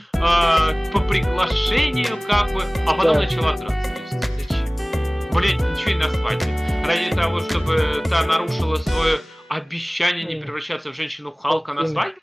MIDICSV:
0, 0, Header, 1, 5, 480
1, 0, Start_track
1, 0, Tempo, 545455
1, 122, Time_signature, 4, 2, 24, 8
1, 8774, End_track
2, 0, Start_track
2, 0, Title_t, "Alto saxophone"
2, 0, Program_c, 0, 65
2, 135, Note_on_c, 0, 64, 92
2, 240, Note_off_c, 0, 64, 0
2, 376, Note_on_c, 0, 67, 110
2, 854, Note_on_c, 0, 69, 104
2, 867, Note_off_c, 0, 67, 0
2, 1092, Note_on_c, 0, 71, 110
2, 1105, Note_off_c, 0, 69, 0
2, 1327, Note_off_c, 0, 71, 0
2, 1334, Note_on_c, 0, 69, 115
2, 1815, Note_on_c, 0, 67, 111
2, 1828, Note_off_c, 0, 69, 0
2, 2428, Note_off_c, 0, 67, 0
2, 2434, Note_on_c, 0, 67, 101
2, 2875, Note_off_c, 0, 67, 0
2, 2916, Note_on_c, 0, 66, 82
2, 3003, Note_off_c, 0, 66, 0
2, 3016, Note_on_c, 0, 67, 90
2, 3121, Note_off_c, 0, 67, 0
2, 3256, Note_on_c, 0, 66, 92
2, 3696, Note_off_c, 0, 66, 0
2, 3978, Note_on_c, 0, 64, 90
2, 4083, Note_off_c, 0, 64, 0
2, 4218, Note_on_c, 0, 67, 109
2, 4657, Note_off_c, 0, 67, 0
2, 4696, Note_on_c, 0, 69, 107
2, 4938, Note_on_c, 0, 71, 115
2, 4951, Note_off_c, 0, 69, 0
2, 5177, Note_on_c, 0, 69, 114
2, 5191, Note_off_c, 0, 71, 0
2, 5650, Note_off_c, 0, 69, 0
2, 5657, Note_on_c, 0, 66, 101
2, 6277, Note_on_c, 0, 69, 105
2, 6290, Note_off_c, 0, 66, 0
2, 6749, Note_off_c, 0, 69, 0
2, 6754, Note_on_c, 0, 69, 84
2, 6842, Note_off_c, 0, 69, 0
2, 6856, Note_on_c, 0, 71, 103
2, 7096, Note_on_c, 0, 69, 95
2, 7110, Note_off_c, 0, 71, 0
2, 7569, Note_off_c, 0, 69, 0
2, 7814, Note_on_c, 0, 71, 90
2, 8032, Note_off_c, 0, 71, 0
2, 8774, End_track
3, 0, Start_track
3, 0, Title_t, "Grand piano"
3, 0, Program_c, 1, 0
3, 118, Note_on_c, 1, 52, 92
3, 120, Note_on_c, 1, 55, 84
3, 123, Note_on_c, 1, 59, 87
3, 123, Note_on_c, 1, 66, 103
3, 466, Note_off_c, 1, 52, 0
3, 467, Note_off_c, 1, 55, 0
3, 468, Note_off_c, 1, 59, 0
3, 469, Note_off_c, 1, 66, 0
3, 496, Note_on_c, 1, 52, 80
3, 498, Note_on_c, 1, 55, 70
3, 500, Note_on_c, 1, 59, 74
3, 501, Note_on_c, 1, 78, 89
3, 815, Note_off_c, 1, 52, 0
3, 816, Note_off_c, 1, 55, 0
3, 817, Note_off_c, 1, 59, 0
3, 818, Note_off_c, 1, 78, 0
3, 838, Note_on_c, 1, 52, 73
3, 840, Note_on_c, 1, 55, 69
3, 842, Note_on_c, 1, 59, 68
3, 843, Note_on_c, 1, 66, 81
3, 1064, Note_off_c, 1, 52, 0
3, 1065, Note_off_c, 1, 55, 0
3, 1066, Note_off_c, 1, 59, 0
3, 1067, Note_off_c, 1, 66, 0
3, 1078, Note_on_c, 1, 52, 90
3, 1079, Note_on_c, 1, 55, 87
3, 1081, Note_on_c, 1, 59, 83
3, 1082, Note_on_c, 1, 66, 106
3, 1265, Note_off_c, 1, 52, 0
3, 1266, Note_off_c, 1, 55, 0
3, 1267, Note_off_c, 1, 59, 0
3, 1268, Note_off_c, 1, 66, 0
3, 1457, Note_on_c, 1, 52, 79
3, 1457, Note_on_c, 1, 55, 70
3, 1460, Note_on_c, 1, 59, 74
3, 1462, Note_on_c, 1, 66, 85
3, 1624, Note_off_c, 1, 52, 0
3, 1624, Note_off_c, 1, 55, 0
3, 1625, Note_off_c, 1, 59, 0
3, 1626, Note_off_c, 1, 66, 0
3, 1696, Note_on_c, 1, 52, 77
3, 1697, Note_on_c, 1, 55, 72
3, 1699, Note_on_c, 1, 59, 72
3, 1701, Note_on_c, 1, 66, 83
3, 1863, Note_off_c, 1, 52, 0
3, 1864, Note_off_c, 1, 55, 0
3, 1865, Note_off_c, 1, 59, 0
3, 1866, Note_off_c, 1, 66, 0
3, 2038, Note_on_c, 1, 52, 95
3, 2041, Note_on_c, 1, 55, 90
3, 2041, Note_on_c, 1, 59, 88
3, 2043, Note_on_c, 1, 78, 110
3, 2386, Note_off_c, 1, 52, 0
3, 2387, Note_off_c, 1, 55, 0
3, 2388, Note_off_c, 1, 59, 0
3, 2388, Note_off_c, 1, 78, 0
3, 2418, Note_on_c, 1, 52, 82
3, 2419, Note_on_c, 1, 55, 77
3, 2422, Note_on_c, 1, 59, 72
3, 2424, Note_on_c, 1, 78, 87
3, 2736, Note_off_c, 1, 52, 0
3, 2737, Note_off_c, 1, 55, 0
3, 2738, Note_off_c, 1, 59, 0
3, 2739, Note_off_c, 1, 78, 0
3, 2758, Note_on_c, 1, 52, 72
3, 2760, Note_on_c, 1, 55, 68
3, 2762, Note_on_c, 1, 59, 70
3, 2763, Note_on_c, 1, 66, 79
3, 2984, Note_off_c, 1, 52, 0
3, 2985, Note_off_c, 1, 55, 0
3, 2986, Note_off_c, 1, 59, 0
3, 2987, Note_off_c, 1, 66, 0
3, 2998, Note_on_c, 1, 52, 96
3, 3000, Note_on_c, 1, 55, 88
3, 3002, Note_on_c, 1, 59, 87
3, 3004, Note_on_c, 1, 66, 105
3, 3185, Note_off_c, 1, 52, 0
3, 3186, Note_off_c, 1, 55, 0
3, 3187, Note_off_c, 1, 59, 0
3, 3188, Note_off_c, 1, 66, 0
3, 3380, Note_on_c, 1, 52, 80
3, 3381, Note_on_c, 1, 55, 70
3, 3384, Note_on_c, 1, 59, 69
3, 3385, Note_on_c, 1, 66, 86
3, 3545, Note_off_c, 1, 52, 0
3, 3546, Note_off_c, 1, 55, 0
3, 3547, Note_off_c, 1, 59, 0
3, 3548, Note_off_c, 1, 66, 0
3, 3618, Note_on_c, 1, 52, 76
3, 3621, Note_on_c, 1, 55, 72
3, 3623, Note_on_c, 1, 59, 72
3, 3624, Note_on_c, 1, 66, 88
3, 3784, Note_off_c, 1, 52, 0
3, 3786, Note_off_c, 1, 55, 0
3, 3786, Note_off_c, 1, 59, 0
3, 3787, Note_off_c, 1, 66, 0
3, 3959, Note_on_c, 1, 52, 94
3, 3961, Note_on_c, 1, 59, 87
3, 3963, Note_on_c, 1, 61, 90
3, 3964, Note_on_c, 1, 69, 106
3, 4306, Note_off_c, 1, 52, 0
3, 4308, Note_off_c, 1, 59, 0
3, 4309, Note_off_c, 1, 61, 0
3, 4309, Note_off_c, 1, 69, 0
3, 4339, Note_on_c, 1, 52, 84
3, 4341, Note_on_c, 1, 59, 75
3, 4343, Note_on_c, 1, 61, 73
3, 4344, Note_on_c, 1, 69, 88
3, 4657, Note_off_c, 1, 52, 0
3, 4658, Note_off_c, 1, 59, 0
3, 4659, Note_off_c, 1, 61, 0
3, 4660, Note_off_c, 1, 69, 0
3, 4682, Note_on_c, 1, 52, 79
3, 4684, Note_on_c, 1, 59, 67
3, 4686, Note_on_c, 1, 61, 66
3, 4687, Note_on_c, 1, 69, 79
3, 4906, Note_off_c, 1, 52, 0
3, 4907, Note_off_c, 1, 59, 0
3, 4908, Note_off_c, 1, 61, 0
3, 4908, Note_off_c, 1, 69, 0
3, 4920, Note_on_c, 1, 52, 97
3, 4921, Note_on_c, 1, 59, 90
3, 4923, Note_on_c, 1, 61, 90
3, 4924, Note_on_c, 1, 69, 109
3, 5106, Note_off_c, 1, 52, 0
3, 5107, Note_off_c, 1, 59, 0
3, 5108, Note_off_c, 1, 61, 0
3, 5109, Note_off_c, 1, 69, 0
3, 5300, Note_on_c, 1, 52, 78
3, 5301, Note_on_c, 1, 59, 73
3, 5303, Note_on_c, 1, 61, 69
3, 5305, Note_on_c, 1, 69, 84
3, 5465, Note_off_c, 1, 52, 0
3, 5466, Note_off_c, 1, 59, 0
3, 5466, Note_off_c, 1, 61, 0
3, 5468, Note_off_c, 1, 69, 0
3, 5538, Note_on_c, 1, 52, 79
3, 5539, Note_on_c, 1, 59, 72
3, 5542, Note_on_c, 1, 61, 71
3, 5544, Note_on_c, 1, 69, 85
3, 5632, Note_off_c, 1, 69, 0
3, 5640, Note_on_c, 1, 54, 94
3, 5642, Note_on_c, 1, 57, 88
3, 5644, Note_on_c, 1, 62, 87
3, 5645, Note_on_c, 1, 69, 101
3, 5704, Note_off_c, 1, 52, 0
3, 5705, Note_off_c, 1, 59, 0
3, 5706, Note_off_c, 1, 61, 0
3, 5865, Note_off_c, 1, 54, 0
3, 5866, Note_off_c, 1, 57, 0
3, 5867, Note_off_c, 1, 62, 0
3, 5868, Note_off_c, 1, 69, 0
3, 5880, Note_on_c, 1, 54, 95
3, 5881, Note_on_c, 1, 57, 86
3, 5883, Note_on_c, 1, 62, 87
3, 5885, Note_on_c, 1, 69, 107
3, 6227, Note_off_c, 1, 54, 0
3, 6228, Note_off_c, 1, 57, 0
3, 6228, Note_off_c, 1, 62, 0
3, 6229, Note_off_c, 1, 69, 0
3, 6259, Note_on_c, 1, 54, 79
3, 6261, Note_on_c, 1, 57, 77
3, 6263, Note_on_c, 1, 62, 75
3, 6265, Note_on_c, 1, 69, 88
3, 6577, Note_off_c, 1, 54, 0
3, 6578, Note_off_c, 1, 57, 0
3, 6579, Note_off_c, 1, 62, 0
3, 6580, Note_off_c, 1, 69, 0
3, 6601, Note_on_c, 1, 54, 78
3, 6601, Note_on_c, 1, 57, 70
3, 6603, Note_on_c, 1, 62, 70
3, 6606, Note_on_c, 1, 69, 78
3, 6826, Note_off_c, 1, 54, 0
3, 6826, Note_off_c, 1, 57, 0
3, 6827, Note_off_c, 1, 62, 0
3, 6828, Note_off_c, 1, 69, 0
3, 6840, Note_on_c, 1, 54, 92
3, 6841, Note_on_c, 1, 57, 83
3, 6843, Note_on_c, 1, 62, 89
3, 6845, Note_on_c, 1, 69, 103
3, 7027, Note_off_c, 1, 54, 0
3, 7027, Note_off_c, 1, 57, 0
3, 7028, Note_off_c, 1, 62, 0
3, 7029, Note_off_c, 1, 69, 0
3, 7219, Note_on_c, 1, 54, 79
3, 7221, Note_on_c, 1, 57, 71
3, 7221, Note_on_c, 1, 62, 69
3, 7224, Note_on_c, 1, 69, 84
3, 7385, Note_off_c, 1, 54, 0
3, 7386, Note_off_c, 1, 57, 0
3, 7386, Note_off_c, 1, 62, 0
3, 7387, Note_off_c, 1, 69, 0
3, 7457, Note_on_c, 1, 54, 74
3, 7459, Note_on_c, 1, 57, 74
3, 7461, Note_on_c, 1, 62, 71
3, 7462, Note_on_c, 1, 69, 89
3, 7624, Note_off_c, 1, 54, 0
3, 7624, Note_off_c, 1, 57, 0
3, 7626, Note_off_c, 1, 62, 0
3, 7626, Note_off_c, 1, 69, 0
3, 7796, Note_on_c, 1, 52, 92
3, 7798, Note_on_c, 1, 55, 80
3, 7802, Note_on_c, 1, 59, 79
3, 7805, Note_on_c, 1, 66, 98
3, 7985, Note_off_c, 1, 52, 0
3, 7986, Note_off_c, 1, 55, 0
3, 7988, Note_off_c, 1, 59, 0
3, 7990, Note_off_c, 1, 66, 0
3, 8774, End_track
4, 0, Start_track
4, 0, Title_t, "Log drum bass"
4, 0, Program_c, 2, 39
4, 122, Note_on_c, 2, 28, 107
4, 420, Note_off_c, 2, 28, 0
4, 501, Note_on_c, 2, 31, 91
4, 769, Note_off_c, 2, 31, 0
4, 842, Note_on_c, 2, 31, 91
4, 1219, Note_off_c, 2, 31, 0
4, 1322, Note_on_c, 2, 31, 89
4, 1620, Note_off_c, 2, 31, 0
4, 2042, Note_on_c, 2, 28, 110
4, 2422, Note_on_c, 2, 35, 93
4, 2435, Note_off_c, 2, 28, 0
4, 2762, Note_on_c, 2, 33, 95
4, 2775, Note_off_c, 2, 35, 0
4, 3139, Note_off_c, 2, 33, 0
4, 3241, Note_on_c, 2, 31, 95
4, 3430, Note_off_c, 2, 31, 0
4, 3721, Note_on_c, 2, 31, 102
4, 3910, Note_off_c, 2, 31, 0
4, 3962, Note_on_c, 2, 33, 108
4, 4260, Note_off_c, 2, 33, 0
4, 4342, Note_on_c, 2, 37, 94
4, 4610, Note_off_c, 2, 37, 0
4, 4682, Note_on_c, 2, 37, 105
4, 5059, Note_off_c, 2, 37, 0
4, 5163, Note_on_c, 2, 37, 85
4, 5460, Note_off_c, 2, 37, 0
4, 5644, Note_on_c, 2, 38, 101
4, 6020, Note_off_c, 2, 38, 0
4, 6263, Note_on_c, 2, 42, 100
4, 6530, Note_off_c, 2, 42, 0
4, 6604, Note_on_c, 2, 40, 92
4, 6980, Note_off_c, 2, 40, 0
4, 7081, Note_on_c, 2, 38, 85
4, 7270, Note_off_c, 2, 38, 0
4, 7561, Note_on_c, 2, 38, 91
4, 7750, Note_off_c, 2, 38, 0
4, 7803, Note_on_c, 2, 28, 95
4, 8026, Note_off_c, 2, 28, 0
4, 8774, End_track
5, 0, Start_track
5, 0, Title_t, "Drums"
5, 122, Note_on_c, 9, 36, 117
5, 122, Note_on_c, 9, 82, 84
5, 210, Note_off_c, 9, 36, 0
5, 210, Note_off_c, 9, 82, 0
5, 260, Note_on_c, 9, 82, 58
5, 348, Note_off_c, 9, 82, 0
5, 363, Note_on_c, 9, 46, 50
5, 363, Note_on_c, 9, 82, 50
5, 451, Note_off_c, 9, 46, 0
5, 451, Note_off_c, 9, 82, 0
5, 501, Note_on_c, 9, 37, 108
5, 502, Note_on_c, 9, 82, 89
5, 589, Note_off_c, 9, 37, 0
5, 590, Note_off_c, 9, 82, 0
5, 601, Note_on_c, 9, 82, 81
5, 689, Note_off_c, 9, 82, 0
5, 743, Note_on_c, 9, 82, 50
5, 831, Note_off_c, 9, 82, 0
5, 842, Note_on_c, 9, 36, 98
5, 843, Note_on_c, 9, 82, 56
5, 930, Note_off_c, 9, 36, 0
5, 931, Note_off_c, 9, 82, 0
5, 982, Note_on_c, 9, 45, 92
5, 986, Note_on_c, 9, 82, 89
5, 1070, Note_off_c, 9, 45, 0
5, 1074, Note_off_c, 9, 82, 0
5, 1081, Note_on_c, 9, 36, 109
5, 1082, Note_on_c, 9, 82, 65
5, 1169, Note_off_c, 9, 36, 0
5, 1170, Note_off_c, 9, 82, 0
5, 1220, Note_on_c, 9, 82, 56
5, 1308, Note_off_c, 9, 82, 0
5, 1322, Note_on_c, 9, 37, 98
5, 1323, Note_on_c, 9, 82, 51
5, 1410, Note_off_c, 9, 37, 0
5, 1411, Note_off_c, 9, 82, 0
5, 1462, Note_on_c, 9, 82, 98
5, 1550, Note_off_c, 9, 82, 0
5, 1560, Note_on_c, 9, 36, 95
5, 1565, Note_on_c, 9, 82, 76
5, 1566, Note_on_c, 9, 37, 89
5, 1648, Note_off_c, 9, 36, 0
5, 1653, Note_off_c, 9, 82, 0
5, 1654, Note_off_c, 9, 37, 0
5, 1702, Note_on_c, 9, 45, 97
5, 1702, Note_on_c, 9, 82, 57
5, 1790, Note_off_c, 9, 45, 0
5, 1790, Note_off_c, 9, 82, 0
5, 1805, Note_on_c, 9, 82, 51
5, 1806, Note_on_c, 9, 37, 96
5, 1806, Note_on_c, 9, 39, 99
5, 1893, Note_off_c, 9, 82, 0
5, 1894, Note_off_c, 9, 37, 0
5, 1894, Note_off_c, 9, 39, 0
5, 1945, Note_on_c, 9, 82, 87
5, 2033, Note_off_c, 9, 82, 0
5, 2042, Note_on_c, 9, 36, 115
5, 2043, Note_on_c, 9, 82, 84
5, 2130, Note_off_c, 9, 36, 0
5, 2131, Note_off_c, 9, 82, 0
5, 2183, Note_on_c, 9, 82, 58
5, 2271, Note_off_c, 9, 82, 0
5, 2283, Note_on_c, 9, 46, 52
5, 2283, Note_on_c, 9, 82, 48
5, 2371, Note_off_c, 9, 46, 0
5, 2371, Note_off_c, 9, 82, 0
5, 2421, Note_on_c, 9, 37, 114
5, 2421, Note_on_c, 9, 82, 90
5, 2422, Note_on_c, 9, 36, 95
5, 2509, Note_off_c, 9, 37, 0
5, 2509, Note_off_c, 9, 82, 0
5, 2510, Note_off_c, 9, 36, 0
5, 2521, Note_on_c, 9, 82, 85
5, 2609, Note_off_c, 9, 82, 0
5, 2663, Note_on_c, 9, 82, 50
5, 2751, Note_off_c, 9, 82, 0
5, 2762, Note_on_c, 9, 36, 98
5, 2763, Note_on_c, 9, 82, 53
5, 2850, Note_off_c, 9, 36, 0
5, 2851, Note_off_c, 9, 82, 0
5, 2901, Note_on_c, 9, 45, 100
5, 2905, Note_on_c, 9, 82, 89
5, 2989, Note_off_c, 9, 45, 0
5, 2993, Note_off_c, 9, 82, 0
5, 3001, Note_on_c, 9, 36, 105
5, 3003, Note_on_c, 9, 82, 69
5, 3089, Note_off_c, 9, 36, 0
5, 3091, Note_off_c, 9, 82, 0
5, 3140, Note_on_c, 9, 82, 54
5, 3228, Note_off_c, 9, 82, 0
5, 3243, Note_on_c, 9, 82, 51
5, 3331, Note_off_c, 9, 82, 0
5, 3382, Note_on_c, 9, 37, 93
5, 3382, Note_on_c, 9, 82, 96
5, 3470, Note_off_c, 9, 37, 0
5, 3470, Note_off_c, 9, 82, 0
5, 3483, Note_on_c, 9, 82, 73
5, 3484, Note_on_c, 9, 37, 88
5, 3571, Note_off_c, 9, 82, 0
5, 3572, Note_off_c, 9, 37, 0
5, 3620, Note_on_c, 9, 82, 57
5, 3621, Note_on_c, 9, 45, 91
5, 3708, Note_off_c, 9, 82, 0
5, 3709, Note_off_c, 9, 45, 0
5, 3723, Note_on_c, 9, 82, 52
5, 3724, Note_on_c, 9, 37, 99
5, 3724, Note_on_c, 9, 39, 99
5, 3811, Note_off_c, 9, 82, 0
5, 3812, Note_off_c, 9, 37, 0
5, 3812, Note_off_c, 9, 39, 0
5, 3864, Note_on_c, 9, 82, 91
5, 3952, Note_off_c, 9, 82, 0
5, 3962, Note_on_c, 9, 36, 115
5, 3963, Note_on_c, 9, 82, 84
5, 4050, Note_off_c, 9, 36, 0
5, 4051, Note_off_c, 9, 82, 0
5, 4102, Note_on_c, 9, 82, 56
5, 4190, Note_off_c, 9, 82, 0
5, 4203, Note_on_c, 9, 46, 50
5, 4203, Note_on_c, 9, 82, 50
5, 4291, Note_off_c, 9, 46, 0
5, 4291, Note_off_c, 9, 82, 0
5, 4340, Note_on_c, 9, 37, 111
5, 4341, Note_on_c, 9, 82, 94
5, 4428, Note_off_c, 9, 37, 0
5, 4429, Note_off_c, 9, 82, 0
5, 4441, Note_on_c, 9, 82, 84
5, 4529, Note_off_c, 9, 82, 0
5, 4584, Note_on_c, 9, 82, 49
5, 4672, Note_off_c, 9, 82, 0
5, 4683, Note_on_c, 9, 36, 101
5, 4683, Note_on_c, 9, 82, 56
5, 4771, Note_off_c, 9, 36, 0
5, 4771, Note_off_c, 9, 82, 0
5, 4820, Note_on_c, 9, 45, 98
5, 4824, Note_on_c, 9, 82, 91
5, 4908, Note_off_c, 9, 45, 0
5, 4912, Note_off_c, 9, 82, 0
5, 4921, Note_on_c, 9, 36, 109
5, 4921, Note_on_c, 9, 82, 66
5, 5009, Note_off_c, 9, 36, 0
5, 5009, Note_off_c, 9, 82, 0
5, 5058, Note_on_c, 9, 82, 57
5, 5146, Note_off_c, 9, 82, 0
5, 5161, Note_on_c, 9, 37, 93
5, 5162, Note_on_c, 9, 82, 51
5, 5249, Note_off_c, 9, 37, 0
5, 5250, Note_off_c, 9, 82, 0
5, 5302, Note_on_c, 9, 82, 101
5, 5390, Note_off_c, 9, 82, 0
5, 5400, Note_on_c, 9, 36, 93
5, 5403, Note_on_c, 9, 37, 95
5, 5403, Note_on_c, 9, 82, 80
5, 5488, Note_off_c, 9, 36, 0
5, 5491, Note_off_c, 9, 37, 0
5, 5491, Note_off_c, 9, 82, 0
5, 5540, Note_on_c, 9, 82, 57
5, 5541, Note_on_c, 9, 45, 95
5, 5628, Note_off_c, 9, 82, 0
5, 5629, Note_off_c, 9, 45, 0
5, 5642, Note_on_c, 9, 82, 52
5, 5643, Note_on_c, 9, 37, 104
5, 5643, Note_on_c, 9, 39, 96
5, 5730, Note_off_c, 9, 82, 0
5, 5731, Note_off_c, 9, 37, 0
5, 5731, Note_off_c, 9, 39, 0
5, 5784, Note_on_c, 9, 82, 90
5, 5872, Note_off_c, 9, 82, 0
5, 5882, Note_on_c, 9, 82, 79
5, 5883, Note_on_c, 9, 36, 116
5, 5970, Note_off_c, 9, 82, 0
5, 5971, Note_off_c, 9, 36, 0
5, 6022, Note_on_c, 9, 82, 57
5, 6110, Note_off_c, 9, 82, 0
5, 6123, Note_on_c, 9, 46, 49
5, 6123, Note_on_c, 9, 82, 51
5, 6211, Note_off_c, 9, 46, 0
5, 6211, Note_off_c, 9, 82, 0
5, 6262, Note_on_c, 9, 37, 110
5, 6263, Note_on_c, 9, 36, 96
5, 6263, Note_on_c, 9, 82, 89
5, 6350, Note_off_c, 9, 37, 0
5, 6351, Note_off_c, 9, 36, 0
5, 6351, Note_off_c, 9, 82, 0
5, 6361, Note_on_c, 9, 82, 86
5, 6449, Note_off_c, 9, 82, 0
5, 6503, Note_on_c, 9, 82, 52
5, 6591, Note_off_c, 9, 82, 0
5, 6603, Note_on_c, 9, 36, 99
5, 6604, Note_on_c, 9, 39, 101
5, 6604, Note_on_c, 9, 82, 58
5, 6691, Note_off_c, 9, 36, 0
5, 6692, Note_off_c, 9, 39, 0
5, 6692, Note_off_c, 9, 82, 0
5, 6742, Note_on_c, 9, 45, 96
5, 6746, Note_on_c, 9, 82, 90
5, 6830, Note_off_c, 9, 45, 0
5, 6834, Note_off_c, 9, 82, 0
5, 6842, Note_on_c, 9, 36, 110
5, 6844, Note_on_c, 9, 82, 68
5, 6930, Note_off_c, 9, 36, 0
5, 6932, Note_off_c, 9, 82, 0
5, 6980, Note_on_c, 9, 82, 54
5, 7068, Note_off_c, 9, 82, 0
5, 7084, Note_on_c, 9, 37, 97
5, 7084, Note_on_c, 9, 46, 53
5, 7084, Note_on_c, 9, 82, 52
5, 7172, Note_off_c, 9, 37, 0
5, 7172, Note_off_c, 9, 46, 0
5, 7172, Note_off_c, 9, 82, 0
5, 7223, Note_on_c, 9, 37, 91
5, 7223, Note_on_c, 9, 82, 96
5, 7311, Note_off_c, 9, 37, 0
5, 7311, Note_off_c, 9, 82, 0
5, 7323, Note_on_c, 9, 37, 92
5, 7323, Note_on_c, 9, 82, 74
5, 7411, Note_off_c, 9, 37, 0
5, 7411, Note_off_c, 9, 82, 0
5, 7461, Note_on_c, 9, 82, 57
5, 7462, Note_on_c, 9, 45, 95
5, 7549, Note_off_c, 9, 82, 0
5, 7550, Note_off_c, 9, 45, 0
5, 7565, Note_on_c, 9, 82, 49
5, 7653, Note_off_c, 9, 82, 0
5, 7704, Note_on_c, 9, 82, 93
5, 7792, Note_off_c, 9, 82, 0
5, 7802, Note_on_c, 9, 36, 110
5, 7802, Note_on_c, 9, 49, 89
5, 7890, Note_off_c, 9, 36, 0
5, 7890, Note_off_c, 9, 49, 0
5, 8774, End_track
0, 0, End_of_file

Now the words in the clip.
а, по приглашению, как бы, а потом Да. начала драться лезть. Зачем? Блять, ничего и на свадьбе. Ради того, чтобы та нарушила свое обещание не превращаться в женщину Халка на свадьбе?